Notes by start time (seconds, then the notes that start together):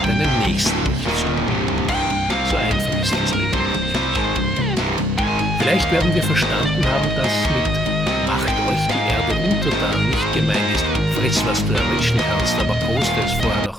0.03 C1 C2 G2 G5, kick, crash
0.24 C1 C2 G2 C3, kick, crash
0.45 C1 C2 G2, kick, crash
0.65 D1 D2 A2 D3, snare, crash
0.84 C1 C2 G2, kick, crash
1.05 D#1 D#2 A#2 D#3, snare
1.27 high tom
1.38 high tom
1.47 C1 C2 G2 C3, mid tom
1.68 floor tom
1.78 floor tom
1.88 C1 C2 G2 C3 G5, kick, crash
2.08 C1 C2 G2, ride
2.28 C2 C3 G3 C4 F5, snare, ride
2.50 G#1 G#2 D#3 G#3, kick, ride
2.71 C1 C2 G2 D#5, kick, ride
2.91 C1 C2 G2, ride
3.03 C5
3.11 C1 C2 G2 C3, snare, ride
3.32 C1 C2 G2 A#4, ride
3.53 C1 C2 G2 C3 C5, kick, ride
3.74 C1 C2 G2, ride
3.94 C2 C3 G3 C4, snare, ride
4.15 G#1 G#2 D#3 G#3, kick, ride
4.35 C1 C2 G2, kick, ride
4.56 C1 C2 G2, ride
4.77 C1 C2 G2 C3, snare, ride
4.98 C1 C2 G2, ride
5.18 G#1 G#2 D#3 G#3 G#5, kick, ride
5.39 G#1 G#2 D#3, ride
5.59 G#2 G#3 D#4 G#4 F5, snare, ride
5.80 D#2 D#3 A#3 D#4, kick, ride
6.00 G#1 G#2 D#3 D#5, kick, ride
6.21 G#1 G#2 D#3 C5, ride
6.41 G#1 G#2 D#3 G#3, snare, ride
6.62 G#1 G#2 D#3 D5, ride
6.83 G#1 G#2 D#3 G#3 D#5, kick, ride
7.03 G#1 G#2 D#3, ride
7.23 G#2 G#3 D#4 G#4, snare, ride
7.45 D#2 D#3 A#3 D#4, kick, ride
7.65 G#1 G#2 D#3, kick, ride
7.86 G#1 G#2 D#3, ride
8.06 C2 C3 G3 C4, snare, ride
8.27 ride
8.48 G#1 G#2 D#3 G#3 G5, kick, crash
8.68 G#1 G#2 D#3, ride
8.89 G#2 G#3 D#4 G#4 F5, snare, ride
9.10 D#2 D#3 A#3 D#4, kick, ride
9.30 G#1 G#2 D#3 D#5, kick, ride
9.51 G#1 G#2 D#3, ride
9.62 C5
9.71 G#1 G#2 D#3 G#3, snare, ride
9.92 G#1 G#2 D#3 A#4, ride
10.12 G#1 G#2 D#3 G#3 C5, kick, ride
10.33 G#1 G#2 D#3, ride
10.54 G#2 G#3 D#4 G#4, snare, ride
10.75 D#2 D#3 A#3 D#4, kick, ride
10.95 G#1 G#2 D#3 A#4, kick, ride
11.16 G#1 G#2 D#3, ride
11.36 G#1 G#2 D#3 G#3, snare, ride
11.57 G#1 G#2 D#3, ride
11.76 D#1 D#2 A#2 D#3 A#4, kick, ride
11.99 D#1 D#2 A#2, ride
12.18 D#2 D#3 A#3 D#4 D#5, snare, ride
12.39 A#1 A#2 F3 A#3, kick, ride
12.59 D#1 D#2 A#2 D#5, kick, ride
12.81 D#1 D#2 A#2, ride
12.97 F5, ride
13.02 D#1 D#2 A#2 D#3, snare
13.22 D#1 D#2 A#2, ride
13.40 D#1 D#2 A#2 D#3 D#5, kick, ride
13.63 D#1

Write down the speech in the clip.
deinem Nächsten nicht zu. So einfach ist das Leben nämlich manchmal. Vielleicht werden wir verstanden haben, dass mit Macht euch die Erde untertan nicht gemeint ist, friss, was du erwischen kannst, aber poste es vorher noch